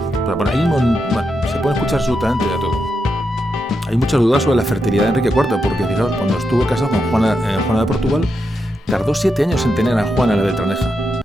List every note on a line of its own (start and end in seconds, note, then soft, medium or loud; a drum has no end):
0.00 0.25 F1 medium
0.13 0.46 A3 loud
0.13 0.47 E4 medium
0.13 0.47 A4 loud
0.13 muted clean electric guitar stroke soft
0.13 kick medium
0.13 closed hi-hat medium
0.46 0.96 E1 medium
0.46 0.63 G#3 medium
0.46 0.63 B3 medium
0.46 0.62 D4 medium
0.46 0.62 G4 medium
0.46 0.68 E5 loud
0.46 kick loud
0.46 closed hi-hat medium
0.61 1.37 G#3 medium
0.61 1.37 D4 medium
0.61 1.38 G4 medium
0.61 muted clean electric guitar stroke soft
0.66 0.84 G5 medium
0.78 muted clean electric guitar stroke soft
0.78 closed hi-hat medium
0.83 0.96 E5 medium
0.95 1.10 B3 soft
0.95 1.11 D4 medium
0.95 1.11 G4 medium
0.95 1.16 E5 medium
1.10 1.61 E1 loud
1.10 muted clean electric guitar stroke soft
1.10 snare loud
1.10 closed hi-hat medium
1.14 1.32 G5 medium
1.30 1.44 E5 medium
1.42 1.60 G#3 medium
1.42 1.59 B3 medium
1.42 1.59 D4 medium
1.42 1.59 G4 medium
1.42 kick medium
1.42 closed hi-hat medium
1.47 1.60 E5 medium
1.58 2.22 G#3 medium
1.58 2.22 D4 medium
1.58 2.23 G4 medium
1.58 muted clean electric guitar stroke soft
1.63 1.81 G5 medium
1.75 2.01 B1 loud
1.75 1.92 G#3 medium
1.75 1.92 B3 medium
1.75 1.91 D4 medium
1.75 1.91 G4 medium
1.75 closed hi-hat medium
1.79 2.09 E5 medium
1.92 muted clean electric guitar stroke soft
2.07 2.84 E1 medium
2.07 muted clean electric guitar stroke soft
2.07 closed hi-hat medium
2.12 4.00 B5 loud
2.39 3.05 G#3 medium
2.39 2.57 G#3 medium
2.39 2.56 B3 medium
2.39 3.05 D4 medium
2.39 2.56 D4 medium
2.39 3.06 G4 medium
2.39 2.55 G4 medium
2.39 snare loud
2.39 closed hi-hat medium
2.56 muted clean electric guitar stroke soft
2.73 muted clean electric guitar stroke soft
2.73 kick medium
2.73 closed hi-hat medium
3.05 3.56 A1 medium
3.05 3.22 E3 medium
3.05 3.21 A3 medium
3.05 3.21 C4 loud
3.05 3.20 G4 loud
3.05 kick loud
3.05 closed hi-hat medium
3.21 muted clean electric guitar stroke soft
3.37 muted clean electric guitar stroke soft
3.37 closed hi-hat medium
3.54 3.70 A3 soft
3.54 3.70 C4 medium
3.54 3.70 G4 medium
3.54 snare soft
3.69 4.20 A1 medium
3.69 muted clean electric guitar stroke soft
3.69 snare loud
3.69 closed hi-hat medium
4.02 4.19 E3 medium
4.02 4.19 A3 medium
4.02 4.18 C4 medium
4.02 4.18 G4 medium
4.02 kick medium
4.02 closed hi-hat medium
4.19 muted clean electric guitar stroke soft
4.33 4.60 E2 medium
4.33 4.51 E3 loud
4.33 4.51 A3 loud
4.33 4.72 B3 medium
4.33 4.72 C4 medium
4.33 4.51 C4 loud
4.33 4.73 G4 loud
4.33 4.50 G4 loud
4.33 closed hi-hat medium
4.51 muted clean electric guitar stroke soft
4.66 5.42 A1 medium
4.66 muted clean electric guitar stroke soft
4.66 closed hi-hat medium
4.82 4.95 B3 medium
4.82 4.95 C4 medium
4.82 4.96 G4 medium
4.97 5.16 E3 medium
4.97 5.16 A3 medium
4.97 5.23 B3 loud
4.97 5.24 C4 loud
4.97 5.15 C4 medium
4.97 5.24 G4 loud
4.97 snare loud
4.97 closed hi-hat medium
5.01 5.15 G4 medium
5.16 muted clean electric guitar stroke soft
5.30 5.68 B3 medium
5.30 5.69 C4 medium
5.30 5.69 G4 loud
5.30 muted clean electric guitar stroke soft
5.30 kick medium
5.30 closed hi-hat medium
5.35 5.53 A5 loud
5.51 5.69 G5 medium
5.63 6.14 A1 medium
5.63 5.80 E3 medium
5.63 5.80 A3 medium
5.63 5.79 C4 medium
5.63 5.79 G4 medium
5.63 kick loud
5.63 closed hi-hat medium
5.68 5.86 A5 medium
5.78 6.54 B3 medium
5.78 6.55 C4 medium
5.78 6.55 G4 medium
5.78 muted clean electric guitar stroke soft
5.85 5.98 E5 loud
5.96 muted clean electric guitar stroke soft
5.96 closed hi-hat medium
6.00 6.14 D#5 medium
6.12 6.28 A3 soft
6.12 6.28 C4 medium
6.12 6.28 G4 medium
6.12 snare soft
6.17 6.34 D5 medium
6.28 6.79 A1 loud
6.28 muted clean electric guitar stroke soft
6.28 snare loud
6.28 closed hi-hat medium
6.33 6.62 C5 medium
6.60 6.77 E3 medium
6.60 6.77 A3 medium
6.60 6.76 C4 medium
6.60 6.76 G4 medium
6.60 kick medium
6.60 closed hi-hat medium
6.65 7.89 A4 loud
6.76 7.39 B3 medium
6.76 7.40 C4 medium
6.76 7.40 G4 medium
6.76 muted clean electric guitar stroke soft
6.93 7.19 E2 loud
6.93 7.09 E3 medium
6.93 7.10 A3 medium
6.93 7.09 C4 medium
6.93 7.09 G4 medium
6.93 closed hi-hat medium
7.10 muted clean electric guitar stroke soft
7.26 7.51 A1 medium
7.26 muted clean electric guitar stroke soft
7.26 closed hi-hat medium
7.56 7.73 D1 medium
7.56 7.74 E3 medium
7.56 7.74 A3 medium
7.56 8.22 B3 loud
7.56 8.23 C4 medium
7.56 7.74 C4 medium
7.56 7.73 G4 medium
7.56 8.23 A4 loud
7.56 snare medium
7.75 7.89 E1 medium
7.75 muted clean electric guitar stroke soft
7.91 8.05 G1 medium
7.91 muted clean electric guitar stroke soft
7.91 snare medium
8.07 8.21 A1 medium
8.07 snare medium
8.22 8.73 A1 medium
8.22 kick loud
8.22 crash medium
8.55 closed hi-hat medium
8.87 9.38 A1 medium
8.87 snare loud
8.87 closed hi-hat medium
8.91 9.50 D5 medium
9.20 closed hi-hat medium
9.51 9.77 E2 medium
9.51 9.89 A3 medium
9.51 9.90 C4 medium
9.51 9.90 G4 medium
9.51 kick loud
9.51 closed hi-hat medium
9.55 9.63 G4 medium
9.55 9.63 A4 medium
9.55 9.90 C5 medium
9.84 10.60 A1 medium
9.84 10.22 D#5 medium
9.84 closed hi-hat medium
9.99 10.13 B3 medium
9.99 10.13 C4 medium
9.99 10.14 G4 medium
9.99 snare soft
10.15 10.41 B3 medium
10.15 10.42 C4 medium
10.15 10.42 G4 medium
10.15 kick medium
10.15 snare loud
10.15 closed hi-hat medium
10.20 10.51 E5 medium
10.48 10.86 B3 medium
10.48 10.87 C4 medium
10.48 10.87 G4 medium
10.48 closed hi-hat medium
10.53 11.22 E5 medium
10.81 11.22 A1 medium
10.81 kick loud
10.81 closed hi-hat medium
10.97 11.22 B3 medium
10.97 11.22 C4 medium
10.97 11.22 G4 medium
11.14 closed hi-hat medium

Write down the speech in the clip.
Pero bueno, hay bueno, se puede escuchar absolutamente de todo. Hay muchas dudas sobre la fertilidad de Enrique IV, porque fijaos, cuando estuvo casado con Juana, eh, Juana de Portugal, tardó siete años en tener a Juana la Beltraneja